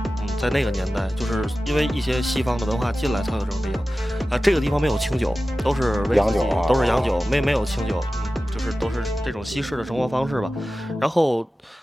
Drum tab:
HH |xxoxxxoxxxoxxxox|xxoxxxoxxxoxxxox|xxoxxxoxxxoxxxox|xxoxxxoxxxoxxxox|
BD |o---o---o---o---|o---o---o---o---|o---o---o---o---|o---o---o---o---|

HH |xxoxxxoxxxoxxxox|----------------|
BD |o---o---o---o---|----------------|